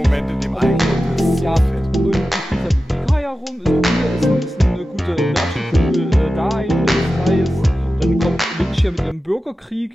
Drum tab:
HH |x-xxx-xxx-xxx-xx|x-xxx-xxx-xxx-xx|x-xxx-xxx-xxx-xx|
CP |----x------xx---|----x-------x---|----x------xx---|
BD |o-------o-----o-|o-------o-----o-|o-------o-----o-|